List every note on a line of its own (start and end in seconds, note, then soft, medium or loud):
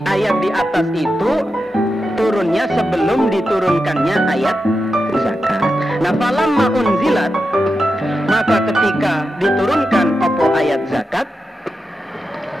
0.00 0.22 D3 medium
0.10 0.29 B4 medium
0.10 0.27 B5 medium
0.29 0.56 A3 soft
0.29 0.56 D4 soft
0.29 0.56 F#4 soft
0.29 0.56 C#5 medium
0.29 0.53 C#6 medium
0.57 1.03 B4 medium
0.57 1.03 G#5 medium
0.57 0.98 B5 medium
0.76 1.18 E3 medium
1.05 1.25 A4 medium
1.05 1.23 A5 medium
1.24 1.51 G#3 soft
1.24 1.52 D4 soft
1.24 1.52 E4 soft
1.24 1.53 B4 soft
1.24 1.49 B5 medium
1.54 1.73 B4 soft
1.54 1.71 B5 medium
1.74 2.16 A2 medium
1.74 2.01 G4 soft
1.74 1.98 G5 medium
2.03 2.48 F#4 medium
2.03 2.44 F#5 medium
2.22 2.49 A3 soft
2.22 2.49 C#4 soft
2.22 2.49 E4 soft
2.48 2.70 E4 medium
2.48 2.67 E5 medium
2.69 3.11 E2 medium
2.69 2.97 F#4 medium
2.69 2.94 F#5 medium
2.99 3.18 G4 medium
2.99 3.16 G5 medium
3.18 3.45 A3 soft
3.18 3.45 C#4 soft
3.18 3.46 E4 soft
3.18 3.46 A4 medium
3.18 3.43 A5 medium
3.46 3.67 E5 medium
3.46 3.64 E6 medium
3.67 4.09 D3 medium
3.67 3.95 D5 medium
3.67 3.92 D6 medium
3.96 4.15 E5 medium
3.96 4.13 E6 medium
4.15 4.42 F#3 soft
4.15 4.42 A3 soft
4.15 4.43 D4 soft
4.15 4.42 F#5 medium
4.15 4.40 F#6 medium
4.44 4.90 E5 medium
4.44 4.90 C#6 medium
4.44 4.85 E6 medium
4.65 5.06 A2 medium
4.93 5.13 D5 medium
4.93 5.10 D6 medium
5.13 5.40 G3 soft
5.13 5.40 A#3 soft
5.13 5.40 C#4 soft
5.13 5.40 E5 medium
5.13 5.37 E6 medium
5.43 5.61 E5 medium
5.43 5.59 E6 medium
5.62 6.03 D3 medium
5.62 5.89 C#5 medium
5.62 5.85 C#6 medium
5.89 6.35 B4 medium
5.89 6.30 B5 medium
6.09 6.36 F#3 soft
6.09 6.35 A3 soft
6.09 6.36 D4 medium
6.38 6.57 A4 medium
6.38 6.55 A5 medium
6.56 6.98 A2 medium
6.56 6.84 B4 medium
6.56 6.81 B5 medium
6.86 7.05 C#5 medium
6.86 7.03 C#6 medium
7.05 7.32 F#3 soft
7.05 7.33 A3 soft
7.05 7.33 D4 soft
7.05 7.32 B4 medium
7.05 7.30 B5 medium
7.34 7.53 C#5 soft
7.34 7.51 C#6 medium
7.53 7.94 G2 medium
7.53 7.80 D5 medium
7.53 7.77 D6 medium
7.80 8.26 E5 medium
7.80 8.21 E6 medium
8.01 8.28 D3 soft
8.01 8.28 B3 soft
8.01 8.28 D4 medium
8.29 8.49 F#5 medium
8.29 8.46 F#6 medium
8.47 8.89 A2 medium
8.47 8.76 E5 medium
8.47 8.73 E6 loud
8.75 9.41 F#5 medium
8.75 9.41 D6 medium
8.75 9.34 F#6 loud
8.94 9.22 D3 soft
8.94 9.22 C4 soft
8.94 9.23 D4 medium
9.43 9.83 G2 medium
9.43 9.84 B3 medium
9.43 9.72 G5 medium
9.43 9.69 G6 medium
9.72 9.93 E5 medium
9.72 9.90 E6 medium
9.92 10.31 A2 medium
9.92 10.33 C4 medium
9.92 10.20 D5 medium
9.92 10.17 D6 medium
10.21 10.41 C5 medium
10.21 10.38 C6 medium
10.40 10.79 C3 medium
10.40 10.81 E4 medium
10.40 10.87 B4 medium
10.40 10.87 G5 medium
10.40 10.82 B5 medium
10.90 11.01 B2 medium
10.90 11.01 D4 medium